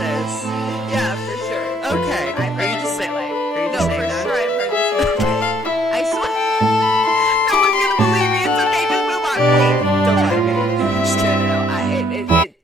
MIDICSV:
0, 0, Header, 1, 5, 480
1, 0, Start_track
1, 0, Key_signature, 0, "minor"
1, 0, Tempo, 490196
1, 903, Time_signature, 3, 2, 24, 8
1, 1855, Tempo, 472813
1, 4255, Tempo, 465477
1, 6669, Key_signature, 0, "major"
1, 10015, Tempo, 490998
1, 12556, End_track
2, 0, Start_track
2, 0, Title_t, "Violin"
2, 0, Program_c, 0, 40
2, 0, Note_on_c, 0, 72, 38
2, 420, Note_off_c, 0, 72, 0
2, 895, Note_on_c, 0, 72, 63
2, 1120, Note_off_c, 0, 72, 0
2, 1125, Note_on_c, 0, 69, 57
2, 1248, Note_on_c, 0, 71, 56
2, 1263, Note_off_c, 0, 69, 0
2, 1376, Note_on_c, 0, 72, 66
2, 1390, Note_off_c, 0, 71, 0
2, 1605, Note_off_c, 0, 72, 0
2, 1610, Note_on_c, 0, 72, 58
2, 1689, Note_off_c, 0, 72, 0
2, 1851, Note_on_c, 0, 71, 70
2, 2085, Note_on_c, 0, 72, 62
2, 2100, Note_off_c, 0, 71, 0
2, 2212, Note_off_c, 0, 72, 0
2, 2224, Note_on_c, 0, 76, 63
2, 2270, Note_off_c, 0, 76, 0
2, 2332, Note_on_c, 0, 74, 59
2, 2413, Note_off_c, 0, 74, 0
2, 2565, Note_on_c, 0, 77, 72
2, 2697, Note_on_c, 0, 76, 60
2, 2713, Note_off_c, 0, 77, 0
2, 2804, Note_off_c, 0, 76, 0
2, 2810, Note_on_c, 0, 74, 70
2, 2891, Note_off_c, 0, 74, 0
2, 3052, Note_on_c, 0, 74, 64
2, 3170, Note_on_c, 0, 72, 62
2, 3185, Note_off_c, 0, 74, 0
2, 3275, Note_off_c, 0, 72, 0
2, 3281, Note_on_c, 0, 71, 72
2, 3516, Note_off_c, 0, 71, 0
2, 3522, Note_on_c, 0, 74, 72
2, 3651, Note_on_c, 0, 72, 58
2, 3666, Note_off_c, 0, 74, 0
2, 3757, Note_off_c, 0, 72, 0
2, 3763, Note_on_c, 0, 71, 76
2, 3813, Note_off_c, 0, 71, 0
2, 3896, Note_on_c, 0, 74, 67
2, 3944, Note_off_c, 0, 74, 0
2, 4012, Note_on_c, 0, 76, 72
2, 4108, Note_off_c, 0, 76, 0
2, 4114, Note_on_c, 0, 72, 62
2, 4244, Note_on_c, 0, 74, 67
2, 4259, Note_off_c, 0, 72, 0
2, 4487, Note_on_c, 0, 76, 71
2, 4502, Note_off_c, 0, 74, 0
2, 4594, Note_off_c, 0, 76, 0
2, 4600, Note_on_c, 0, 77, 71
2, 4651, Note_off_c, 0, 77, 0
2, 4724, Note_on_c, 0, 76, 92
2, 4952, Note_off_c, 0, 76, 0
2, 4958, Note_on_c, 0, 74, 77
2, 5202, Note_off_c, 0, 74, 0
2, 5210, Note_on_c, 0, 72, 89
2, 5443, Note_off_c, 0, 72, 0
2, 5449, Note_on_c, 0, 77, 82
2, 5532, Note_off_c, 0, 77, 0
2, 5690, Note_on_c, 0, 76, 70
2, 5772, Note_off_c, 0, 76, 0
2, 6411, Note_on_c, 0, 79, 74
2, 6656, Note_on_c, 0, 81, 78
2, 6672, Note_off_c, 0, 79, 0
2, 6899, Note_on_c, 0, 83, 91
2, 6915, Note_off_c, 0, 81, 0
2, 7134, Note_off_c, 0, 83, 0
2, 7141, Note_on_c, 0, 84, 96
2, 7610, Note_off_c, 0, 84, 0
2, 7615, Note_on_c, 0, 86, 106
2, 7851, Note_off_c, 0, 86, 0
2, 7858, Note_on_c, 0, 84, 93
2, 7985, Note_on_c, 0, 83, 87
2, 8000, Note_off_c, 0, 84, 0
2, 8093, Note_on_c, 0, 81, 100
2, 8109, Note_off_c, 0, 83, 0
2, 8328, Note_on_c, 0, 79, 88
2, 8344, Note_off_c, 0, 81, 0
2, 8560, Note_off_c, 0, 79, 0
2, 8566, Note_on_c, 0, 78, 90
2, 8800, Note_on_c, 0, 81, 81
2, 8816, Note_off_c, 0, 78, 0
2, 8924, Note_on_c, 0, 79, 75
2, 8940, Note_off_c, 0, 81, 0
2, 9038, Note_off_c, 0, 79, 0
2, 9045, Note_on_c, 0, 78, 87
2, 9127, Note_off_c, 0, 78, 0
2, 9526, Note_on_c, 0, 74, 92
2, 9757, Note_on_c, 0, 71, 79
2, 9773, Note_off_c, 0, 74, 0
2, 9873, Note_on_c, 0, 72, 76
2, 9888, Note_off_c, 0, 71, 0
2, 9999, Note_on_c, 0, 74, 88
2, 10014, Note_off_c, 0, 72, 0
2, 10227, Note_off_c, 0, 74, 0
2, 10233, Note_on_c, 0, 74, 77
2, 10311, Note_off_c, 0, 74, 0
2, 10464, Note_on_c, 0, 72, 81
2, 10543, Note_off_c, 0, 72, 0
2, 10699, Note_on_c, 0, 71, 66
2, 10827, Note_off_c, 0, 71, 0
2, 10833, Note_on_c, 0, 72, 62
2, 10883, Note_off_c, 0, 72, 0
2, 10963, Note_on_c, 0, 76, 76
2, 11920, Note_off_c, 0, 76, 0
2, 12413, Note_on_c, 0, 88, 88
2, 12556, Note_off_c, 0, 88, 0
2, 12556, End_track
3, 0, Start_track
3, 0, Title_t, "Violin"
3, 0, Program_c, 1, 40
3, 0, Note_on_c, 1, 69, 30
3, 164, Note_on_c, 1, 72, 29
3, 178, Note_off_c, 1, 69, 0
3, 412, Note_off_c, 1, 72, 0
3, 429, Note_on_c, 1, 69, 29
3, 665, Note_on_c, 1, 72, 28
3, 680, Note_off_c, 1, 69, 0
3, 904, Note_off_c, 1, 72, 0
3, 1381, Note_on_c, 1, 64, 47
3, 1858, Note_on_c, 1, 65, 46
3, 1874, Note_off_c, 1, 64, 0
3, 2334, Note_off_c, 1, 65, 0
3, 2340, Note_on_c, 1, 62, 56
3, 3760, Note_on_c, 1, 64, 57
3, 3775, Note_off_c, 1, 62, 0
3, 4249, Note_off_c, 1, 64, 0
3, 4253, Note_on_c, 1, 71, 62
3, 4720, Note_off_c, 1, 71, 0
3, 4727, Note_on_c, 1, 68, 61
3, 5201, Note_off_c, 1, 68, 0
3, 5222, Note_on_c, 1, 69, 65
3, 5695, Note_off_c, 1, 69, 0
3, 5701, Note_on_c, 1, 64, 65
3, 6175, Note_on_c, 1, 69, 81
3, 6191, Note_off_c, 1, 64, 0
3, 7613, Note_on_c, 1, 67, 68
3, 7628, Note_off_c, 1, 69, 0
3, 8082, Note_off_c, 1, 67, 0
3, 8088, Note_on_c, 1, 66, 74
3, 8569, Note_on_c, 1, 69, 74
3, 8585, Note_off_c, 1, 66, 0
3, 9501, Note_off_c, 1, 69, 0
3, 9507, Note_on_c, 1, 67, 73
3, 9990, Note_off_c, 1, 67, 0
3, 10008, Note_on_c, 1, 62, 64
3, 10468, Note_off_c, 1, 62, 0
3, 10472, Note_on_c, 1, 65, 53
3, 10955, Note_on_c, 1, 64, 53
3, 10969, Note_off_c, 1, 65, 0
3, 12178, Note_off_c, 1, 64, 0
3, 12414, Note_on_c, 1, 79, 73
3, 12556, Note_off_c, 1, 79, 0
3, 12556, End_track
4, 0, Start_track
4, 0, Title_t, "Viola"
4, 0, Program_c, 2, 41
4, 0, Note_on_c, 2, 60, 28
4, 174, Note_on_c, 2, 64, 28
4, 189, Note_off_c, 2, 60, 0
4, 417, Note_off_c, 2, 64, 0
4, 423, Note_on_c, 2, 60, 29
4, 657, Note_on_c, 2, 64, 30
4, 671, Note_off_c, 2, 60, 0
4, 900, Note_off_c, 2, 64, 0
4, 1382, Note_on_c, 2, 69, 44
4, 1735, Note_off_c, 2, 69, 0
4, 1861, Note_on_c, 2, 69, 46
4, 2218, Note_off_c, 2, 69, 0
4, 2813, Note_on_c, 2, 69, 45
4, 3170, Note_off_c, 2, 69, 0
4, 3287, Note_on_c, 2, 69, 51
4, 3645, Note_off_c, 2, 69, 0
4, 4247, Note_on_c, 2, 68, 52
4, 4609, Note_off_c, 2, 68, 0
4, 4730, Note_on_c, 2, 68, 55
4, 5088, Note_off_c, 2, 68, 0
4, 5698, Note_on_c, 2, 64, 60
4, 6062, Note_off_c, 2, 64, 0
4, 6183, Note_on_c, 2, 64, 66
4, 6543, Note_off_c, 2, 64, 0
4, 7150, Note_on_c, 2, 64, 64
4, 7502, Note_off_c, 2, 64, 0
4, 7621, Note_on_c, 2, 64, 68
4, 7975, Note_off_c, 2, 64, 0
4, 8579, Note_on_c, 2, 62, 62
4, 8935, Note_off_c, 2, 62, 0
4, 9039, Note_on_c, 2, 62, 62
4, 9403, Note_off_c, 2, 62, 0
4, 9524, Note_on_c, 2, 62, 62
4, 9973, Note_off_c, 2, 62, 0
4, 10000, Note_on_c, 2, 62, 57
4, 10464, Note_off_c, 2, 62, 0
4, 10474, Note_on_c, 2, 65, 60
4, 10944, Note_on_c, 2, 60, 57
4, 10959, Note_off_c, 2, 65, 0
4, 11927, Note_on_c, 2, 59, 48
4, 11942, Note_off_c, 2, 60, 0
4, 12214, Note_off_c, 2, 59, 0
4, 12408, Note_on_c, 2, 64, 87
4, 12556, Note_off_c, 2, 64, 0
4, 12556, End_track
5, 0, Start_track
5, 0, Title_t, "Cello"
5, 0, Program_c, 3, 42
5, 0, Note_on_c, 3, 45, 40
5, 363, Note_off_c, 3, 45, 0
5, 417, Note_on_c, 3, 45, 34
5, 845, Note_off_c, 3, 45, 0
5, 908, Note_on_c, 3, 45, 55
5, 1282, Note_off_c, 3, 45, 0
5, 1855, Note_on_c, 3, 41, 51
5, 2238, Note_off_c, 3, 41, 0
5, 2343, Note_on_c, 3, 47, 58
5, 2718, Note_off_c, 3, 47, 0
5, 3771, Note_on_c, 3, 40, 64
5, 4153, Note_off_c, 3, 40, 0
5, 5210, Note_on_c, 3, 45, 68
5, 5596, Note_off_c, 3, 45, 0
5, 6668, Note_on_c, 3, 45, 74
5, 7044, Note_off_c, 3, 45, 0
5, 8100, Note_on_c, 3, 45, 79
5, 8478, Note_off_c, 3, 45, 0
5, 9532, Note_on_c, 3, 47, 70
5, 9978, Note_off_c, 3, 47, 0
5, 10007, Note_on_c, 3, 43, 60
5, 10467, Note_off_c, 3, 43, 0
5, 10480, Note_on_c, 3, 45, 55
5, 10962, Note_on_c, 3, 43, 54
5, 10977, Note_off_c, 3, 45, 0
5, 11930, Note_off_c, 3, 43, 0
5, 11936, Note_on_c, 3, 43, 52
5, 12014, Note_off_c, 3, 43, 0
5, 12413, Note_on_c, 3, 40, 81
5, 12492, Note_off_c, 3, 40, 0
5, 12556, End_track
0, 0, End_of_file